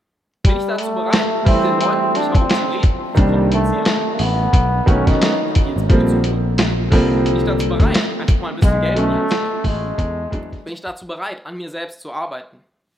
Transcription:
0.45 G3, kick, closed hi-hat
0.78 A3, closed hi-hat
1.13 snare, closed hi-hat
1.44 E3 G3 A3 C4, kick, open hi-hat
1.48 C4 E4
1.81 closed hi-hat
2.15 D4, closed hi-hat
2.35 C4, kick, closed hi-hat
2.50 snare, closed hi-hat
2.83 kick, closed hi-hat
3.15 C2 D#3 G3 A#3 C4 D4, kick, closed hi-hat
3.52 A3, closed hi-hat
3.85 snare, closed hi-hat
4.14 A#3
4.19 A1 B3, open hi-hat
4.53 B1, kick, closed hi-hat
4.86 B1 D#3 F#3 A3 B3 C#4, kick, closed hi-hat
5.07 D#4, kick, snare, closed hi-hat
5.21 snare, closed hi-hat
5.55 kick, closed hi-hat
5.76 G#1
5.89 A#1 D3 F3 G3 A#3 C4, kick, closed hi-hat
6.24 closed hi-hat
6.58 snare, closed hi-hat
6.90 C2 D3 F3 G3 A#3 C4, kick, open hi-hat
7.26 closed hi-hat
7.60 closed hi-hat
7.80 D2, kick, closed hi-hat
7.94 snare, closed hi-hat
8.28 kick, closed hi-hat
8.62 B1 G#3, kick, closed hi-hat
8.94 D3 F#3 A3 B3 C#4, closed hi-hat
8.99 A3
9.31 snare, closed hi-hat
9.64 A1 G#3, kick, open hi-hat
9.98 E2, kick, closed hi-hat
10.31 E2 E3 F#3 G#3 B3 D4, kick, closed hi-hat
10.52 kick, snare, closed hi-hat
10.67 snare, closed hi-hat
10.87 kick
11.01 kick, closed hi-hat
11.21 D2

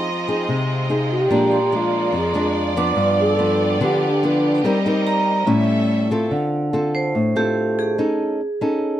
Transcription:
Already playing: F3 G#3 C4 F4 D#5 C6
0.28 C4 D#4 G#4
0.49 C3
0.89 C4 D#4 G#4
1.11 G4
1.31 A#2 F3 G#3 A#3 D4 D5 A#5
1.51 C6
1.72 F3 G#3 D4
1.76 F4
2.12 F2
2.18 G#4
2.34 F3 G#3 D4
2.77 F3 B3 D4 D6
2.94 G2 B3 G4
3.20 A4
3.39 F3 B3 D4
3.81 D3 F3 B3 D4 G4
4.23 F3 B3 D4 B4
4.62 G3 C4 D#4 A#4 D#5
4.86 C4 D#4 A#4
5.07 A#5
5.46 A2 G3 C#4 E4 A4 E5
6.11 C4 F4 A4
6.31 D3
6.73 C4 F4 A4
6.95 C5
7.15 A2
7.36 C4 F4 G4 A4
7.79 G#4
7.98 C#4 D#4 A4
8.61 C#4 D#4 A4

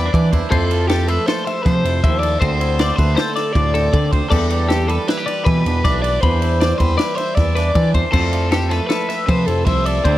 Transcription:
Already playing: E3 G3 E4 B4 D5
0.05 D4
0.13 E3 D4 D5, kick, ride
0.32 E2 E4 C5, kick, ride
0.50 F2 F3 E4 A4 C5, kick, crash
0.71 F4, ride
0.88 G4 A4, snare, ride
1.07 A3 A4 B4, ride
1.26 F4 A4 C5, snare, ride
1.45 C5 E5, ride
1.63 C3 F3 C5, kick, snare, ride
1.84 F2 E4, ride
2.04 D#2 F3 E4 E5, kick, ride
2.19 A4 D5, ride
2.40 D2 D3 C4 C5, kick, ride
2.60 E4, ride
2.79 D5, snare, ride
2.96 D2 A3 B4 C5, kick, ride
3.15 E4 A4 C5, snare, ride
3.36 D5, snare, ride
3.53 D2 A2 D5, kick, ride
3.74 C4 A4, ride
3.92 D3 C4 D5, kick, ride
4.11 D2 C5, kick, ride
4.30 E2 E3 G3 D4 G4 A4 D5, kick, crash
4.50 G4, ride
4.68 G4 A4, snare, ride
4.87 G3 A4 B4, ride
5.08 E4 G4 B4, snare, ride
5.17 G4
5.26 D5, ride
5.45 B2 E3 B4, kick, ride
5.66 E2 D4, ride
5.84 B1 E3 D4 D5, kick, snare, ride
6.02 B4 D5, ride
6.21 E2 E3 D4 C5 B5, kick, ride
6.42 E4, ride
6.61 D5, snare, ride
6.78 E2 G3 B4 C5, kick, ride
6.97 E4 B4 D5, snare, ride
7.15 C5 E5, ride
7.35 E2 E3 D5, kick, snare, ride
7.55 D4 B4, snare, ride
7.75 E3 D4 D5, kick, ride
7.94 E2 C5, kick, ride
8.12 F2 F3 A3 E4 F4 A4 C5, kick, crash
8.33 F4, ride
8.51 G4 A4, snare, ride
8.69 A3 A4 B4, snare, ride
8.87 F4 A4 B4, snare, ride
9.09 E5, snare, ride
9.26 C3 F3 B4 C5, kick, ride
9.46 F2 E4 A4, ride
9.65 C2 F3 E4 C5 E5, kick, ride
9.85 A4 D5, ride
10.04 D2 D3 A3 C4 E4 C5, kick, ride

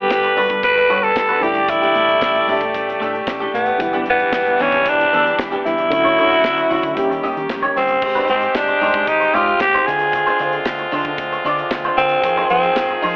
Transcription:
Already playing: D3 G3 B3 G4 A4 B4
0.10 G1, kick, snare
0.24 muted clean electric guitar stroke, closed hi-hat
0.37 G2 D4 F#4 B4, open hi-hat
0.49 G2, muted clean electric guitar stroke, kick, closed hi-hat
0.63 G1 B4, kick, closed hi-hat
0.76 muted clean electric guitar stroke, closed hi-hat
0.89 G2 D4 F#4 C#5, closed hi-hat
1.03 A4, muted clean electric guitar stroke, closed hi-hat
1.16 G1, muted clean electric guitar stroke, kick, snare
1.29 D4 F#4 B4, closed hi-hat
1.41 A1 D3 E3 G3 A3 E4 G4 D5, muted clean electric guitar stroke, closed hi-hat
1.55 muted clean electric guitar stroke, closed hi-hat
1.68 E4, muted clean electric guitar stroke, kick, closed hi-hat
1.82 A3 D4 G4, closed hi-hat
1.95 A2 A3 D4 G4, closed hi-hat
2.09 muted clean electric guitar stroke, closed hi-hat
2.21 A1, kick, snare
2.35 muted clean electric guitar stroke, closed hi-hat
2.48 A2 A3 D4 G4, open hi-hat
2.61 A2, muted clean electric guitar stroke, kick, closed hi-hat
2.74 A1, kick, closed hi-hat
2.88 muted clean electric guitar stroke, closed hi-hat
3.00 A2 A3 D4 A4, closed hi-hat
3.14 muted clean electric guitar stroke, closed hi-hat
3.27 A1, muted clean electric guitar stroke, kick, snare
3.40 A3 D4 G4, closed hi-hat
3.54 A2 B3, muted clean electric guitar stroke, snare, closed hi-hat
3.66 muted clean electric guitar stroke, closed hi-hat
3.78 E1 D3 E3 G3 B3 D4 E4, muted clean electric guitar stroke, kick, closed hi-hat
3.93 B3 D4 G4, closed hi-hat
4.06 E2 B3 D4 G4, closed hi-hat
4.10 B3
4.19 muted clean electric guitar stroke, closed hi-hat
4.33 E1, kick, snare
4.46 muted clean electric guitar stroke, closed hi-hat
4.59 E2 B3 C#4 D4 G4, open hi-hat
4.72 E2, muted clean electric guitar stroke, kick, closed hi-hat
4.86 E1 D4, kick, closed hi-hat
5.00 muted clean electric guitar stroke, closed hi-hat
5.13 E2 B3 D4 A4, closed hi-hat
5.26 muted clean electric guitar stroke, closed hi-hat
5.39 E1, muted clean electric guitar stroke, kick, snare
5.52 B3 D4 G4, closed hi-hat
5.64 E2 D3 E3 G3 B3 E4, muted clean electric guitar stroke, snare, closed hi-hat
5.78 muted clean electric guitar stroke, closed hi-hat
5.90 D2 D3 F#3 A3 C#4 E4 F#4, muted clean electric guitar stroke, kick, closed hi-hat
6.05 E4 F#4 C#5, closed hi-hat
6.18 D3 E4 F#4 C#5, closed hi-hat
6.31 muted clean electric guitar stroke, closed hi-hat
6.44 D2, kick, snare
6.57 muted clean electric guitar stroke, closed hi-hat
6.70 D3 E4 F#4 C#5, open hi-hat
6.83 D3, muted clean electric guitar stroke, kick, closed hi-hat
6.96 D#2 D#3 G3 A#3 C#4 G4, kick, closed hi-hat
7.10 D#3, muted clean electric guitar stroke, closed hi-hat
7.23 D#2 D#4 G4 D#5, closed hi-hat
7.37 D#3, muted clean electric guitar stroke, closed hi-hat
7.49 F1, muted clean electric guitar stroke, kick, snare
7.63 D#4 G4 C#5, closed hi-hat
7.76 G1 C4, muted clean electric guitar stroke, snare, open hi-hat
7.88 muted clean electric guitar stroke, closed hi-hat
8.01 G#1 G#3 C4 G4, muted clean electric guitar stroke, kick, crash
8.15 D#4 G4 C5, closed hi-hat
8.28 G#2 C4 D#4 G4 C5, closed hi-hat
8.41 muted clean electric guitar stroke, closed hi-hat
8.55 G#1 D4, kick, snare
8.67 muted clean electric guitar stroke, closed hi-hat
8.81 G#2 D#4 G4 C5, open hi-hat
8.94 G#2, muted clean electric guitar stroke, kick, closed hi-hat
9.07 G#1 D#4, kick, closed hi-hat
9.20 muted clean electric guitar stroke, closed hi-hat
9.33 G#2 D#4 F4 G4 D5, closed hi-hat
9.48 muted clean electric guitar stroke, closed hi-hat
9.60 G#1 G4, muted clean electric guitar stroke, kick, snare
9.73 D#4 G4 C5, closed hi-hat
9.86 D3 G#3 F4 G#4, muted clean electric guitar stroke, snare, closed hi-hat
9.99 muted clean electric guitar stroke, closed hi-hat
10.13 muted clean electric guitar stroke, kick, closed hi-hat
10.27 D4 F4 C5, closed hi-hat
10.39 D3 D4 F4 C5, closed hi-hat
10.53 muted clean electric guitar stroke, closed hi-hat
10.66 D2, kick, snare
10.78 muted clean electric guitar stroke, closed hi-hat
10.92 D3 D4 F4 C5, open hi-hat
11.05 D3, muted clean electric guitar stroke, kick, closed hi-hat
11.18 D2, kick, closed hi-hat
11.33 muted clean electric guitar stroke, closed hi-hat
11.45 D3 D4 F4 D5, closed hi-hat
11.58 muted clean electric guitar stroke, closed hi-hat
11.71 D2, muted clean electric guitar stroke, kick, snare
11.84 D4 F4 C5, closed hi-hat
11.97 D3 C4, muted clean electric guitar stroke, snare, closed hi-hat
12.09 muted clean electric guitar stroke, closed hi-hat
12.23 F2 D#3 F3 G#4, muted clean electric guitar stroke, kick, closed hi-hat
12.38 D#4 G#4 C5, closed hi-hat
12.50 F3 C4 D#4 G#4 C5, closed hi-hat
12.63 muted clean electric guitar stroke, closed hi-hat
12.76 F2, kick, snare
12.89 muted clean electric guitar stroke, closed hi-hat
13.02 F3 D#4 G#4 C5, open hi-hat

